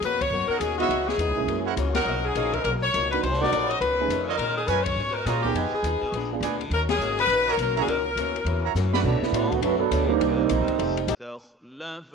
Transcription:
0.01 F2 D#3 A#3 C#4 B4, hi-hat pedal, ride
0.05 F#4
0.21 C#5, kick, ride
0.30 F#2 D#3 A#3 C#4 F#4
0.48 D#4 A#4 C#5 F#5, muted upright bass stroke
0.58 D#2 D#3 A#3 C#4 G#4, hi-hat pedal, ride
0.62 F#4
0.77 G#3 B3 D#4 E4 F#4 B4 C#5 D#5 E5, ride
0.89 C#2 C#3 E3 B3 D#4, ride
1.07 G#4, snare
1.18 E2 C#3 E3 B3 D#4, hi-hat pedal, ride
1.27 C#2
1.36 B1 G#3 A#3 C#4 E4
1.47 F#2 E3 A#3 C#4, ride
1.65 E4 A#4 C#5 F#5
1.76 C#2 F#2 E3 A#3 C#4, hi-hat pedal, ride
1.95 D#4 A#4 C#5 F#5, snare, ride
2.05 B1 B2 F3 A#3 D#4
2.25 G#4
2.35 A#1 B2 F3 A#3 D#4 A#4 C#5 F5, hi-hat pedal, ride
2.53 A#4, kick, ride
2.63 B1 B2 F3 A#3 D#4 A#4, ride
2.82 C#5
2.93 C#2 B2 F3 A#3 D#4, hi-hat pedal, ride
3.11 A#3 D4 D#4 F#4 B4, ride
3.23 C2 C3 F#3 A#3 D#4 C5, ride
3.33 snare
3.41 A#3 D4 D#4 F#4 A#4 C5 D5 F#5, snare
3.52 A#1 C3 F#3 A#3 D#4, hi-hat pedal, ride
3.69 D#5, ride
3.80 C#2 F2 D#3 A3 C#4 B4, ride
4.00 A3 C#4 D#4 G#4
4.08 F2 D#3 A3, hi-hat pedal, ride
4.12 C#4
4.28 F4 A#4 C#5 D#5
4.38 A#2 G#3 A#4, ride
4.42 C#4 F4
4.55 G#4
4.67 F#2 A#2 G#3 C#4 F4 A#4 B4 C#5 G#5, hi-hat pedal, ride
4.71 F4
4.83 C#5, kick, ride
4.96 G#2 A#2 G#3
5.00 C#4 F4
5.13 A#4
5.26 A#2 G#3 C#4 F4 G#4 A#4 C#5 A#5, snare, hi-hat pedal, ride
5.42 B3 D#4 G4 G#4, kick
5.54 F2 F3 B3 D#4 F4 B4 D#5 G#5, ride
5.58 G#4
5.72 G#4, muted upright bass stroke
5.83 D#2 F3 B3 D#4 G#4, hi-hat pedal, ride
6.02 muted upright bass stroke
6.12 A#1 A#2 G#3 B3, ride
6.17 D4
6.33 B3 D4 F4 G#4
6.41 D2 A#2 G#3 B3 D4 G#4 B4 D5 G#5, hi-hat pedal, ride
6.61 ride
6.70 D#2 D#3 A#3 C#4 F#4 A#4, ride
6.89 G#4, snare, ride
6.99 G#1 D#3 A#3 C#4 F#4, hi-hat pedal
7.19 B4, ride
7.27 A#1, ride
7.31 D#3 A#3 C#4 F#4
7.47 F#4 A#4 C#5 D#5 A#5
7.57 B1 D#3 A#3 C#4 F#4 A#4, hi-hat pedal, ride
7.76 A#3 C#4 E4 F#4 G#4 C#5 E5 A#5, ride
7.87 C#2 F#2 E3 A#3 A#4, ride
7.91 C#4
8.16 D2 F#2 E3 A#3 C#4, hi-hat pedal, ride
8.36 ride
8.45 E2 F#2 E3 A#3 C#4, ride
8.64 F#4 C#5 E5 A#5
8.74 F#2 E3 A#3 C#4, snare, hi-hat pedal
8.93 B2 A3 C#4 D4 F#4 B4 D5 B5, snare
9.03 B2 F#3 A3 B3 D4, kick, crash
9.22 A3 B3 D4 E4, muted upright bass stroke, snare
9.32 A2 B2 F#3 A3 D4, hi-hat pedal, ride
9.51 D3 A3 B3 F#4, kick, ride
9.61 F#2 B2 F#3 A3 D4 F#4 B4, ride
9.79 F#3 B3 D4 A4
9.91 D2 B2 F#3 A3 D4, hi-hat pedal, ride
10.07 D#3 G3 A#3 C4 D4 D#4 G4
10.20 C2 C3 G3 A#3 D#4, ride
10.36 G3 A#3 C4 D#4
10.49 A#1 C3 G3 A#3 D#4, hi-hat pedal, ride
10.68 muted upright bass stroke, kick, ride
10.78 F1 F3 A3 D#4 G4, ride
10.97 ride
11.08 A1 F3 A3 D#4 G4, hi-hat pedal, ride

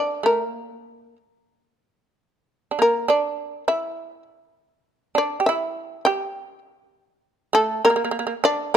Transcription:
Already playing: D4 D5
0.23 A3 A#4
0.45 A#3
2.71 D4
2.79 A#3 A#4
3.08 D4 D5
3.68 E4 E5
5.15 D4 D5
5.40 G4
5.46 E4 E5
6.05 G4 G5
7.53 A3 A4
7.85 A#3 A#4
7.90 A#3
7.96 A#3
8.04 A#3
8.11 A#3
8.19 A#3
8.27 A#3
8.44 D4 D5

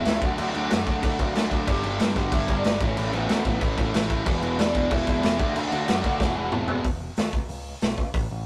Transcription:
Already playing: E4 E5
0.05 C#2 E2 B2 E3 G#3 B3 E4, snare, crash
0.21 D2 D3 F#3 A3 D4 F#4 F#5, kick, crash
0.37 D2 D3 F#3 A3 D4, crash
0.53 D2 D3 F#3 A3 D4, crash
0.70 F#2 D3 F#3 A3 D4, snare, crash
0.86 D2 D3 F#3 A3 D4, kick, crash
1.02 D2 D3 F#3 A3 D4, kick, crash
1.18 D2 D3 F#3 A3 D4, kick, crash
1.34 D2 D3 F#3 A3 D4, snare, crash
1.51 D3 F#3 A3 D4, kick, crash
1.67 G1 G2 D3 G3 B3 D4 G4 G5, kick, crash
1.83 G1 G2 D3 G3 B3 D4, crash
1.99 G2 D3 G3 B3 D4 G4 G5, snare, crash
2.15 G1 G2 D3 G3 B3 D4 F#4 F#5, kick, crash
2.32 G1 G2 D3 G3 B3 D4 E4 E5, kick, crash
2.48 G1 G2 D3 G3 B3 D4, kick, crash
2.57 D4 D5
2.64 G1 G2 D3 G3 B3 D4, snare, crash
2.80 A1 A2 E3 A3 C#4 E4 C#5, kick, crash
2.96 A1 A2 E3 A3 C#4 E4 C#5, crash
3.13 A1 A2 E3 A3 B3 C#4 E4 B4, crash
3.29 D2 A2 E3 A3 C#4 E4, snare, crash
3.45 A1 A2 E3 A3 C#4 E4, kick, crash
3.61 A1 A2 E3 A3 C#4 E4, kick, crash
3.78 A1 A2 E3 A3 C#4 E4, kick, crash
3.94 A1 A2 E3 A3 C#4 E4, snare, crash
4.10 A2 E3 A3 C#4 E4, kick, crash
4.26 E1 E2 B2 E3 G#3 B3 E4 B4, kick, crash
4.42 E1 E2 B2 E3 G#3 B3 E4, crash
4.58 E2 B2 E3 G#3 B3 D4 E4 D5, snare, crash
4.75 E1 E2 B2 E3 G#3 B3 E4, kick, crash
4.90 E1 E2 B2 E3 G#3 B3 E4 E5, kick, crash
5.07 E1 E2 B2 E3 G#3 B3 E4, kick, crash
5.23 E1 E2 B2 E3 G#3 B3 E4, snare, crash
5.40 D2 D3 A3 D4 F#4, kick, crash
5.55 D2 D3 A3 D4 F#4 F#5, crash
5.71 D2 D3 A3 D4 F#4, crash
5.88 F#2 D3 A3 D4 F#4, snare, crash
6.04 D2 D3 A3 D4 F#4, kick, crash
6.20 E1 E2 B2 E3 G#3 B3 E4, kick, snare
6.36 E1 E2 B2 E3 G#3 B3 E4
6.51 E1 E2 B2 E3 G#3 B3 E4, mid tom
6.68 E2 B2 E3 G#3 B3 E4, floor tom
6.84 E1, kick, open hi-hat
7.17 D#2, snare, open hi-hat
7.33 C#2, kick
7.49 C#2, open hi-hat
7.81 B1, snare, open hi-hat
7.98 C#2, kick
8.14 A1, kick, open hi-hat
8.31 A1

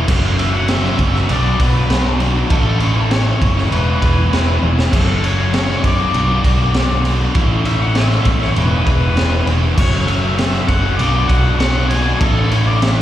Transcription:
0.07 F#1 F#2 C#3 F#3 A3 C#4 F#4, kick, crash
0.24 F#3 A3 C#4
0.38 F#3 A3 C#4 F#4 E5, ride
0.53 F#3 A3 C#4 F#4 F#5
0.68 F#2 C#3 F#3 A3 C#4 F#4 E5, snare, ride
0.84 A3 C#4 F#4, snare
0.97 F#1 C#3 F#3 A3 C#4, muted overdriven electric guitar stroke, kick, ride
1.14 F#3 A3 C#4 F#4, snare
1.29 B1 B2 F#3 B3 D4 F#4 D5, ride
1.43 F#3 B3 D4
1.59 B1 B2 F#3 B3 D4 B4, kick, ride
1.63 F#4
1.74 F#3 B3 D4
1.90 B2 F#3 B3 D4 F#4, snare, ride
2.05 B3 D4 F#4
2.18 B2 F#3 B3 D4 F#4, ride
2.34 F#3 B3 D4 F#4
2.49 A1 A2 E3 A3 C#4 E4 A4, kick, ride
2.64 A3 C#4 E4
2.79 E3 A3 C#4 E4 C#5, ride
2.94 A3 C#4 E4 A4
3.09 A2 E3 A3 C#4 E4 C#5, snare, ride
3.25 A3 C#4 E4
3.40 F#1 E3 A3 C#4 E4, muted overdriven electric guitar stroke, kick, ride
3.56 A3 C#4 E4, snare
3.70 E1 E3 G#3 B3 E4 B4, ride
3.85 G#3 B3 E4
4.01 E1 E3 G#3 B3 E4, kick, ride
4.15 G#3 B3 E4
4.31 E3 G#3 B3 E4, snare, ride
4.46 G#3 B3 E4
4.60 E1 E3 G#3 B3 E4, high tom
4.76 G#3 B3 E4, snare
4.91 F#1 F#2 C#3 F#3 A3 C#4 F#4 A4, kick, crash
4.95 A4 F#5 C#6
5.06 A3 C#4 F#4
5.21 C#3 F#3 A3 C#4 C#5, ride
5.36 F#3 A3 C#4 F#4
5.52 F#2 C#3 F#3 A3 C#4 F#4 C#5, snare, ride
5.68 F#3 A3 C#4, snare
5.83 F#2 F#3 A3 C#4 F#4 D5, muted overdriven electric guitar stroke, kick, ride
5.98 F#3 A3 C#4 F#4
6.12 B1 B2 F#3 B3 D4 F#4, ride
6.17 D5 F#5 B5
6.29 B3 D4 F#4
6.43 B1 B2 F#3 B3 D4 F#4, kick, ride
6.58 B3 D4 F#4
6.73 B2 F#3 B3 D4 F#4, snare, ride
6.88 F#3 B3 D4
7.03 B2 F#3 B3 D4 F#4, ride
7.19 F#3 B3 D4 F#4
7.33 A1 A2 E3 A3 C#4 E4 C#5 E5 C#6, kick, ride
7.50 A3 C#4 E4
7.64 E3 A3 C#4 E4 E5, ride
7.79 A3 C#4 E4 F#5
7.95 A2 E3 A3 C#4 E4 E5, snare, ride
8.10 A3 C#4 E4, snare
8.25 A1 E3 A3 C#4 E4, muted overdriven electric guitar stroke, kick, ride
8.39 A3 C#4 E4 C#5, snare
8.55 E1 E3 G#3 B3 E4 G#4 B4 B5, ride
8.71 G#3 B3 E4
8.86 E1 E3 G#3 B3 E4 B4, kick, ride
9.01 G#3 B3 E4
9.16 E3 G#3 B3 E4, snare, ride
9.32 G#3 B3 E4
9.46 E1 E3 G#3 B3 E4, ride
9.63 G#3 B3 E4
9.76 F#1 F#2 C#3 F#3 A3 C#4 F#4 A4 C#5 F#5 C#6, kick, crash
9.92 F#3 A3 C#4
10.07 F#3 A3 C#4 F#4 E5, ride
10.22 F#3 A3 C#4 F#4
10.38 F#2 C#3 F#3 A3 C#4 F#4 E5, snare, ride
10.53 A3 C#4 F#4, snare
10.67 F#1 C#3 F#3 A3 F#5, muted overdriven electric guitar stroke, kick, ride
10.72 C#4
10.82 A3 C#4 F#4
10.87 F#3
10.97 B1 B2 F#3 B3 D4 F#4 D5 B5, ride
11.13 F#3 B3 D4
11.27 B1 B2 F#3 B3 D4 F#4 F#5, kick, ride
11.44 F#3 B3 D4
11.58 B2 F#3 B3 D4 F#4 F#5, snare, ride
11.74 B3 D4 F#4
11.88 B2 F#3 B3 D4 F#4 G#5, ride
12.04 F#3 B3 D4 F#4
12.20 A1 A2 E3 A3 C#4 E4 A4 C#5 E5 C#6, kick, ride
12.34 A3 C#4 E4
12.49 E3 A3 C#4 E4 C#5, ride
12.65 A3 C#4 E4 D5
12.80 A2 E3 A3 C#4 E4 E5, snare, ride
12.95 A3 C#4 E4

